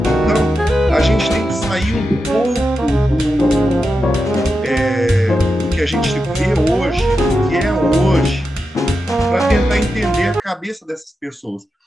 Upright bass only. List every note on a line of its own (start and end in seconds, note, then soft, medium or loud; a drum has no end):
0.04 0.23 B1 medium
0.24 muted upright bass stroke soft
0.36 0.67 D#2 medium
0.67 0.98 C#2 medium
0.99 1.17 C2 medium
1.19 muted upright bass stroke soft
1.31 1.61 E2 medium
1.63 1.93 G2 medium
1.94 2.24 F2 medium
2.25 2.55 D#2 medium
2.56 2.87 C#2 medium
2.88 3.18 C2 medium
3.18 3.50 A#1 medium
3.50 3.81 G#1 medium
3.82 4.13 C2 medium
4.14 4.44 F2 medium
4.45 4.76 D#2 medium
4.77 5.08 G#2 medium
5.09 5.39 G2 medium
5.39 5.71 F2 medium
5.71 6.02 D#2 medium
6.02 6.34 C#2 medium
6.34 6.65 C2 medium
6.66 6.97 A#1 medium
6.97 7.28 F1 loud
7.29 7.48 G#1 medium
7.49 muted upright bass stroke soft
7.61 7.91 A#1 medium
7.92 8.23 C2 loud
8.24 8.55 C#2 medium
8.56 8.87 D#2 medium
8.88 9.18 F2 loud
9.18 9.49 F#2 medium
9.50 9.81 B1 medium
9.82 10.13 A#1 medium
10.13 10.40 G#1 medium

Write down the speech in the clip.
Então, a gente tem que sair um pouco do é, do que a gente vê hoje, do que é hoje, para tentar entender a cabeça dessas pessoas.